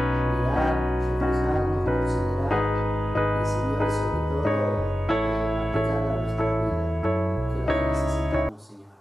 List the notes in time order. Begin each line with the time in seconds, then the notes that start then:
Already playing: B1 B2 C#4 D#4 B4
0.56 B1 C#4 D#4 F#4
1.21 C#4 D#4 F#4
1.54 F#1
1.86 A#1 C#4 D#4 B4
2.18 F#1
2.50 G#1 G#2 D#4 G#4 B4
3.15 G#1 D#4 G#4 B4
3.80 D#4 G#4 B4
4.13 D#2
4.45 G#2 D#4 G#4 C#5
4.77 F#1
5.09 A1 A2 E4 A4 C#5
5.74 A1 E4 A4 C#5
6.38 E4 A4 C#5
6.71 E2
7.03 F#2 E4 A4 C#5
7.36 B1
7.68 C#2 C#3 D#4 E4 C#5
8.32 C#2 D#4 E4 C#5